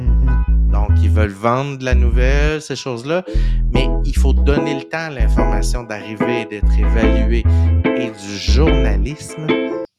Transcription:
<<
  \new Staff \with { instrumentName = "Upright piano" } { \time 4/4 \key a \minor \tempo 4 = 73 r8 <e' a' c''>16 r8. <e' a' c''>16 r8. <e' a' c''>16 r8. <e' a' c''>16 <e' a' c''>16 | r8 <e' gis' b'>16 r8. <e' gis' b'>16 r8. <e' gis' b'>16 r8. <e' gis' b'>16 r16 | r8 <e' a' c''>16 r8. <e' a' c''>16 r8. <e' a' c''>16 r8. <e' a' c''>16 <e' a' c''>16 | }
  \new Staff \with { instrumentName = "Clean electric guitar" } { \time 4/4 \key a \minor r4. <c' e' a'>8 r8 <c' e' a'>8 r8 <c' e' a'>8 | r8 <b e' gis'>8 r8 <b e' gis'>8 r8 <b e' gis'>8 r8 <b e' gis'>8 | r8 <c' e' a'>8 r8 <c' e' a'>8 r8 <c' e' a'>8 r8 <c' e' a'>8 | }
  \new Staff \with { instrumentName = "Sub bass" } { \clef bass \time 4/4 \key a \minor a,,8 a,,8 e,8 r8. c,16 gis,,8 r4 | e,,8 e,,8 b,,8 r8. gis,,16 e,,8 r4 | a,,8 a,,8 e,8 r8. c,16 gis,,8 r4 | }
>>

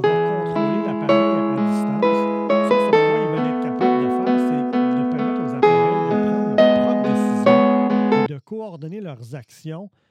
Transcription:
\new Staff \with { instrumentName = "Nylon-string guitar" } { \time 3/4 \key e \major \tempo 4 = 66 << { gis'4 cis''4 b'8 cis''16 b'16 | a'4 fis'4. r8 | gis'4 dis''4 cis''8. a'16 | } \\ { e8 <gis e'>8 <gis e'>8 <gis e'>8 <gis e'>8 <gis e'>8 | dis8 <a b>8 <a b>8 <a b>8 <a b>8 <a b>8 | e8 <gis b>8 <gis b>8 <gis b>8 <gis b>8 <gis b>8 | } >> }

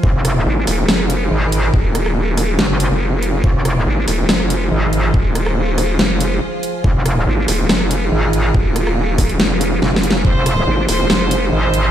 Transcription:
<<
  \new Staff \with { instrumentName = "Violin section" } { \time 4/4 \key f \minor \tempo 4 = 141 r1 | r1 | r1 | r1 |
r1 | r1 | c''4. c''4. c''4 | }
  \new Staff \with { instrumentName = "Ambient pad" } { \time 4/4 \key f \minor << { bes'1~ | bes'1 | c''1~ | c''1 |
bes'1~ | bes'1 | c''1 | } \\ { <f f' aes'>1~ | <f f' aes'>1~ | <f f' aes'>1~ | <f f' aes'>1~ |
<f f' aes'>1~ | <f f' aes'>1~ | <f f' aes'>1 | } >> }
  \new Staff \with { instrumentName = "Wobble bass" } { \clef bass \time 4/4 \key f \minor f,,4 r2 aes,,4 | r2 ges,,8 r4. | f,,4 r2 aes,,4 | r1 |
f,,4 r2 aes,,4 | r2. f,,8 r8 | f,,4 r2 aes,,4 | }
  \new Staff \with { instrumentName = "Wobble bass" } { \clef bass \time 4/4 \key f \minor r4 aes,,8 ees,,8 f,,4 r4 | ees,,2 r8. f,,4~ f,,16 | r4 aes,,8 ees,,8 f,,4 r4 | ees,,2 f,,4 r4 |
r4 aes,,8 ees,,8 f,,4 r4 | ees,,2 f,,4 r16 f,,8. | r4 aes,,8 ees,,8 f,,4 r4 | }
  \new DrumStaff \with { instrumentName = "Drums" } \drummode { \time 4/4 bd8 <hh ss>8 r8 <hho ss>8 sn16 ss16 hh8 r8 hh8 | bd8 <hh ss>16 ss16 r8 <hho ss>8 sn8 hh8 r8 hh8 | bd8 <hh ss>8 r8 <hho ss>8 sn16 ss16 hh8 r8 hh8 | bd8 <hh ss>16 ss16 r8 <hho ss>8 sn8 hh8 r8 hh8 |
bd8 <hh ss>8 r8 <hho ss>8 sn16 ss16 hh8 r8 hh8 | bd8 <hh ss>16 ss16 r8 <hho bd ss>16 hh16 sn8 hh8 \tuplet 3/2 { sn16 r16 sn16 hh16 sn16 r16 } | bd8 <hh ss>8 r8 <hho ss>8 sn16 ss16 hh8 r8 hh8 | }
>>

